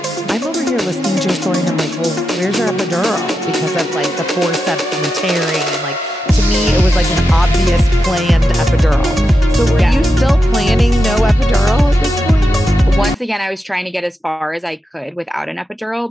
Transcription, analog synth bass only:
6.29 6.40 F1 loud
6.67 7.01 F1 medium
7.17 7.51 F1 medium
7.54 7.89 F1 loud
7.92 8.02 F1 medium
8.29 8.64 A#2 medium
8.67 9.01 A#1 medium
9.17 9.27 G#1 medium
9.54 9.89 A#1 medium
9.92 10.26 A#1 medium
10.67 11.01 F#1 medium
11.17 11.51 F#1 medium
11.54 11.89 F#1 loud
11.92 12.02 F#1 medium
12.29 12.64 G#2 medium
12.67 13.01 G#1 medium

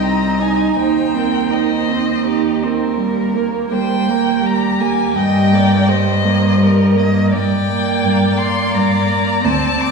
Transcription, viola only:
0.02 0.40 C4 soft
0.39 0.77 D#4 soft
0.78 1.16 D#4 soft
1.15 1.52 C4 soft
1.51 1.90 D#4 soft
1.88 2.26 C4 soft
2.27 2.64 D#4 soft
2.63 2.99 C4 soft
3.00 3.37 G3 soft
3.35 3.73 A#3 soft
3.71 4.10 G3 soft
4.08 4.44 A#3 soft
4.44 4.82 G3 soft
4.81 5.16 A#3 soft
5.17 5.54 G3 soft
5.53 5.90 A#3 soft
5.88 6.26 G3 soft
6.24 6.60 A#3 soft
6.60 6.97 G3 soft
6.96 7.32 A#3 soft
7.69 8.37 A#3 soft
8.38 9.08 A#3 soft
9.08 9.43 A#3 soft
9.43 9.79 C4 soft
9.80 9.91 C4 soft

